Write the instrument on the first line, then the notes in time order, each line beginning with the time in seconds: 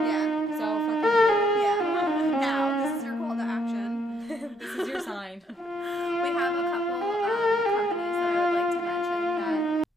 horsehead fiddle
0.00 D#4
0.50 D#4
1.03 A#4
1.28 G#4
1.80 F4
2.07 D#4
2.33 C#4
2.84 D#4
2.99 A#3
5.57 F4
7.01 G#4
7.27 A#4
7.65 G#4
7.91 F4
8.82 F4
9.37 D#4